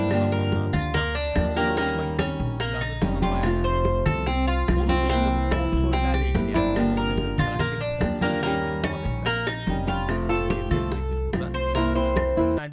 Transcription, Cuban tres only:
0.00 0.30 D4 medium
0.32 0.72 A#4 medium
0.73 0.93 F4 medium
0.94 1.14 A#3 medium
1.15 1.55 D4 medium
1.56 1.76 A#3 medium
1.77 2.18 A#3 medium
2.19 2.59 C#4 medium
2.60 2.80 A#3 medium
2.81 3.21 D#4 medium
3.23 3.63 F4 medium
3.64 4.05 C5 medium
4.06 4.26 A4 medium
4.27 4.47 C4 medium
4.47 4.88 F4 medium
4.89 5.08 C4 medium
5.09 5.50 C4 medium
5.51 5.92 E4 medium
5.93 6.13 C4 medium
6.14 6.54 G4 medium
6.56 6.96 D4 medium
6.97 7.37 A#4 medium
7.39 7.59 F4 medium
7.60 7.80 A#3 medium
7.81 8.21 D4 medium
8.22 8.41 A#3 medium
8.43 8.83 A#3 medium
8.84 9.24 C#4 medium
9.26 9.46 A#3 medium
9.47 9.87 D#4 medium
9.88 10.08 F4 medium
10.29 10.49 A4 medium
10.50 10.70 G4 medium
10.71 11.29 A4 medium
11.54 11.74 C5 medium
11.75 11.95 A#4 medium
11.95 12.54 C5 medium

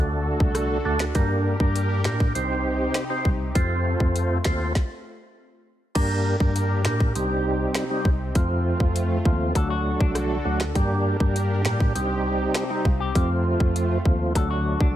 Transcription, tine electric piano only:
0.00 0.32 D2 loud
0.40 0.77 C2 medium
0.85 1.10 D2 medium
1.15 1.52 G2 loud
1.60 2.05 G2 loud
2.05 2.30 A2 medium
2.35 2.85 C2 loud
3.25 3.50 C2 loud
3.55 3.92 F2 loud
4.00 4.38 F2 medium
4.45 4.70 D#2 medium
5.96 6.33 G2 loud
6.40 6.85 G2 loud
6.85 7.10 A2 medium
7.16 7.65 C2 loud
8.05 8.30 C2 loud
8.35 8.72 F2 loud
8.80 9.17 F2 medium
9.25 9.50 D#2 loud
9.55 9.92 D2 loud
10.01 10.38 C2 medium
10.45 10.70 D2 medium
10.75 11.13 G2 loud
11.20 11.65 G2 loud
11.65 11.90 A2 medium
11.95 12.45 C2 loud
12.85 13.10 C2 loud
13.15 13.53 F2 loud
13.60 13.97 F2 medium
14.06 14.30 D#2 medium
14.35 14.73 D2 loud
14.80 14.96 C2 medium

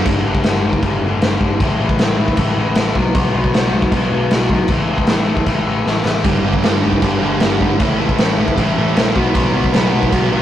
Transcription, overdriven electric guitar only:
0.07 0.25 G2 medium
0.07 0.26 D3 loud
0.07 0.26 G3 loud
0.26 0.46 G2 medium
0.26 0.46 D3 medium
0.26 0.47 G3 medium
0.47 0.64 G2 medium
0.47 0.65 D3 medium
0.47 0.66 G3 medium
0.66 0.84 G2 medium
0.66 0.85 D3 medium
0.66 0.84 G3 medium
0.85 1.04 G2 medium
0.85 1.06 D3 medium
0.85 1.06 G3 loud
1.06 1.23 G2 medium
1.06 1.24 D3 medium
1.06 1.24 G3 medium
1.24 1.42 G2 medium
1.24 1.43 D3 medium
1.24 1.43 G3 medium
1.43 1.61 G2 medium
1.43 1.61 D3 medium
1.43 1.61 G3 medium
1.62 1.80 A2 medium
1.62 1.81 E3 loud
1.62 1.81 A3 loud
1.81 1.98 A2 medium
1.81 2.00 E3 medium
1.81 2.00 A3 loud
1.99 2.18 A2 medium
1.99 2.19 E3 medium
1.99 2.19 A3 loud
2.19 2.38 A2 medium
2.19 2.38 E3 loud
2.19 2.39 A3 loud
2.39 2.57 A2 medium
2.39 2.58 E3 loud
2.39 2.58 A3 loud
2.58 2.77 A2 medium
2.58 2.77 E3 medium
2.58 2.78 A3 medium
2.79 2.96 A2 medium
2.79 2.96 E3 medium
2.79 2.96 A3 medium
2.96 3.14 B2 loud
2.96 3.15 F#3 medium
2.96 3.16 B3 loud
3.16 3.36 B2 medium
3.16 3.36 F#3 loud
3.16 3.36 B3 medium
3.37 3.53 B2 medium
3.37 3.53 F#3 medium
3.37 3.54 B3 loud
3.54 3.73 B2 medium
3.54 3.73 F#3 medium
3.54 3.73 B3 loud
3.74 3.92 B2 loud
3.74 3.92 F#3 medium
3.74 3.93 B3 loud
3.93 4.11 B2 loud
3.93 4.12 F#3 loud
3.93 4.12 B3 loud
4.12 4.31 B2 medium
4.12 4.31 F#3 medium
4.12 4.32 B3 medium
4.32 4.51 B2 medium
4.32 4.52 F#3 medium
4.32 4.52 B3 medium
4.52 4.69 B2 medium
4.52 4.70 F#3 medium
4.52 4.70 B3 loud
4.70 4.89 A2 medium
4.70 4.91 E3 loud
4.70 4.90 A3 medium
4.91 5.08 A2 medium
4.91 5.09 E3 medium
4.91 5.09 A3 medium
5.09 5.25 A2 medium
5.09 5.26 E3 medium
5.09 5.26 A3 medium
5.26 5.45 A2 medium
5.26 5.46 E3 medium
5.26 5.47 A3 medium
5.47 5.65 A2 medium
5.47 5.65 E3 medium
5.47 5.66 A3 loud
5.66 5.84 A2 medium
5.66 5.85 E3 medium
5.66 5.86 A3 medium
5.86 6.04 A2 medium
5.86 6.04 E3 medium
5.86 6.05 A3 medium
6.05 6.24 A2 medium
6.05 6.24 E3 medium
6.05 6.24 A3 medium
6.24 6.43 G2 medium
6.24 6.43 D3 medium
6.24 6.44 G3 medium
6.44 6.62 G2 medium
6.44 6.62 D3 medium
6.44 6.63 G3 medium
6.63 6.82 G2 medium
6.63 6.83 D3 medium
6.63 6.84 G3 medium
6.83 7.02 G2 medium
6.83 7.03 D3 medium
6.83 7.03 G3 loud
7.03 7.21 G2 loud
7.03 7.21 D3 loud
7.03 7.22 G3 loud
7.22 7.40 G2 medium
7.22 7.40 D3 medium
7.22 7.41 G3 medium
7.41 7.59 G2 medium
7.41 7.59 D3 medium
7.41 7.60 G3 medium
7.60 7.79 G2 medium
7.60 7.79 D3 medium
7.60 7.79 G3 medium
7.79 7.97 A2 medium
7.79 7.98 E3 loud
7.79 7.98 A3 loud
7.98 8.17 A2 medium
7.98 8.18 E3 medium
7.98 8.19 A3 medium
8.18 8.37 A2 medium
8.18 8.38 E3 medium
8.18 8.39 A3 medium
8.39 8.56 A2 medium
8.39 8.58 E3 medium
8.39 8.58 A3 medium
8.58 8.76 A2 medium
8.58 8.77 E3 loud
8.58 8.77 A3 loud
8.77 8.95 A2 medium
8.77 8.96 E3 medium
8.77 8.96 A3 loud
8.96 9.15 A2 medium
8.96 9.15 E3 medium
8.96 9.15 A3 medium
9.15 9.34 B2 medium
9.15 9.33 F#3 medium
9.15 9.34 B3 medium
9.35 9.54 B2 medium
9.35 9.55 F#3 loud
9.35 9.55 B3 medium
9.55 9.71 B2 medium
9.55 9.72 F#3 medium
9.55 9.73 B3 medium
9.73 9.91 B2 medium
9.73 9.91 F#3 medium
9.73 9.92 B3 loud
9.92 10.10 B2 medium
9.92 10.10 F#3 medium
9.92 10.11 B3 medium
10.11 10.30 B2 medium
10.11 10.30 F#3 medium
10.11 10.31 B3 loud
10.31 10.41 B2 medium
10.31 10.41 F#3 medium
10.31 10.41 B3 medium

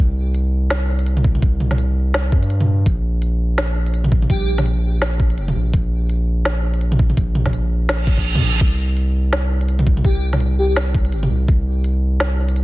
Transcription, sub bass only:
0.00 1.41 C2 loud
1.42 2.34 C2 loud
2.32 2.85 G2 medium
2.86 4.29 A#1 loud
4.30 5.39 A#1 loud
5.38 5.54 F1 medium
5.56 5.72 A#1 loud
5.74 7.16 A#1 loud
7.17 8.37 A#1 loud
8.35 8.42 G2 medium
8.43 8.60 A#1 loud
8.61 10.04 C2 loud
10.05 11.14 C2 loud
11.12 11.29 G1 medium
11.30 11.47 C2 loud
11.48 12.64 C2 loud

